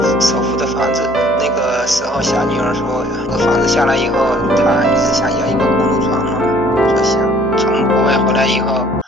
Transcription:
X:1
M:6/8
L:1/8
Q:3/8=53
K:C
V:1 name="Grand piano"
[Gc]2 [ce] [Bd]3 | [_Ac]3 [F_B]2 [Ac] | [Bd] [ce]2 [Ac]2 [FA] | [EG]2 [FA] [Ac]2 z |]
V:2 name="Grand piano"
[C,,G,B,CE]6 | [_B,,,_A,_B,CD]3 [B,,,A,B,CD]3 | [A,,,G,B,CD]3 [A,,,G,B,CD]3 | [C,,G,A,C]3 [C,,G,A,CE]3 |]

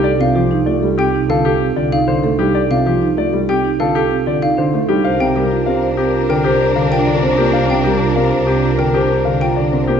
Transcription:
X:1
M:4/4
L:1/16
Q:1/4=96
K:Cdor
V:1 name="Xylophone"
z f z4 g z f z3 f z3 | z f z4 g z f z3 f z3 | z g z6 g z3 g z3 | z g z6 g z3 g z3 |]
V:2 name="Grand piano"
d z G z d z G z A G z d z c z G | d z G z d z G z A G z d z c z G | f z G z f z G z B G z f z d z G | f z G z f z G z B G z f z d z G |]
V:3 name="String section"
z16 | z16 | [DB]16- | [DB]12- [DB]3 z |]
V:4 name="Marimba"
A F G E F A C E F A C F E D A E | A F G E F A C E F A C F E D A E | c G B F G c C F z c z G F D c F | c G B F G c C F z c z G F D c F |]
V:5 name="Grand piano" clef=bass
z C, F, z A, G, z2 D, z2 D, z D, A, G, | z C, F, z A, G, z2 D, z2 D, z D, A, G, | z C, G, z C z3 D, z2 D, z D, C B, | z C, G, z C z3 D, z2 D, z D, C B, |]
V:6 name="Double bass" clef=bass
C,,16- | C,,16 | C,,16- | C,,16 |]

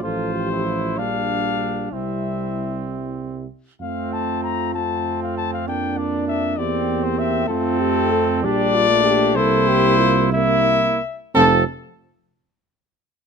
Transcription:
X:1
M:6/8
L:1/16
Q:3/8=64
K:F
V:1 name="Cornet"
c6 f6 | e8- e2 z2 | f2 a2 b2 a3 f a f | g2 d2 e2 d3 c e2 |
A6 d6 | c6 e6 | a2 z8 z2 |]
V:2 name="French horn"
A2 G2 F2 D6 | E8- E z3 | F12 | D6 G6 |
F2 G2 A2 G2 F2 G2 | A2 G2 F2 E3 z3 | C2 z8 z2 |]
V:3 name="Flugelhorn"
F3 E3 D6 | C8- C2 z2 | C6 C6 | D6 C6 |
C6 D6 | E6 E4 z2 | A2 z8 z2 |]
V:4 name="Trombone"
F,6 G,6 | G,8- G,2 z2 | A,6 A,6 | B,6 B,6 |
A,6 G,3 A,3 | B,6 B,4 z2 | F,2 z8 z2 |]
V:5 name="Tuba" clef=bass
A,,,6 B,,,6 | C,,8- C,,2 z2 | F,,12- | F,,6 E,,6 |
F,,6 B,,,6 | C,,8- C,,2 z2 | F,,,2 z8 z2 |]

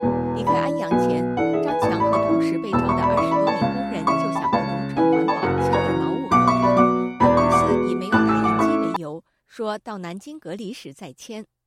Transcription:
X:1
M:4/4
L:1/16
Q:"Swing" 1/4=134
K:A
V:1 name="Upright piano"
[Bg]4 [db]4 [Bg]4 (3[Af]2 [Ge]2 [Bg]2 | (3[ca]2 [db]2 [ec']2- [ec']4 (3[ae']2 [ec']2 [db]2 (3[ec']2 [db]2 [ca]2- | [ca]4 [ec']2 a b [ca]4 (3[Bg]2 [Af]2 [ca]2 | (3[^Af]2 [Bg]2 [c^a]2- [ca]4 (3[fd']2 [ec']2 [db]2 [fd']4 |
(3[db]2 [ec']2 [fd']2- [fd']4 (3[af']2 [ge']2 [fd']2 [ec']3 z |]
V:2 name="Upright piano" clef=bass
[E,,,E,,]4 [E,DE]4 [B,,,B,,]4 [E,DE]4 | [A,,,A,,]4 [E,CE]4 [E,,,E,,]4 [E,CE]4 | [C,,C,]4 [E,CE]4 [C,,C,]4 [E,CE]4 | [F,,,F,,]4 [E,CF]4 [B,,,B,,]4 [F,B,F]4 |
[E,,,E,,]4 [G,B,F]4 [A,,,A,,]4 [A,CE]4 |]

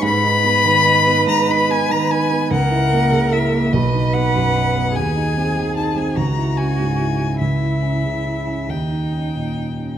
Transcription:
X:1
M:6/8
L:1/16
Q:3/8=49
K:G#m
V:1 name="Violin"
b6 a b g a g2 | f4 e2 d2 f4 | g4 =a g ^a2 g4 | e6 =g6 |]
V:2 name="Cello"
B12 | A6 B6 | G6 F6 | E6 D6 |]
V:3 name="Grand piano"
G,, D B, D, D B, G,, D B, D, D B, | C,, E A, C, E A, B,,, D B, F,, D B, | D,, D ^B, D, D B, C,, E C G,, E C | C,, E C C, E C D,, D C A,, D C |]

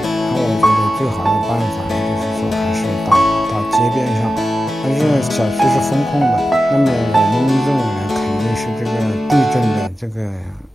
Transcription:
X:1
M:4/4
L:1/16
Q:1/4=97
K:A
V:1 name="Grand piano"
z4 c'4 a8 | z4 c'4 a8 | z4 g4 f2 e4 a2- | a12 f4 |]
V:2 name="Steel-string acoustic guitar"
[A,,E,A,CE]2 [E,A,CE]2 [A,,E,A,CE]2 [E,A,CE]3 [A,CE] [E,A,CE]2 [A,,E,A,CE]2 [E,A,CE] [A,CE] | [A,,E,A,CE]2 [E,A,CE]2 [A,,E,A,CE]2 [E,A,CE]3 [A,CE] [E,A,CE]2 [A,,E,A,CE]2 [E,A,CE] [A,CE] | [E,,B,,E,G,B,E]2 [E,G,B,E]2 [E,,B,,E,G,B,E]2 [E,G,B,E]3 [E,G,B,E] [E,G,B,E]2 [E,,B,,E,G,B,E]2 [E,G,B,E] [E,G,B,E] | [D,A,DF]2 [D,A,DF]2 [D,A,DF]2 [D,A,DF]3 [A,DF] [D,A,DF]2 [D,A,DF]2 [D,A,DF] [A,DF] |]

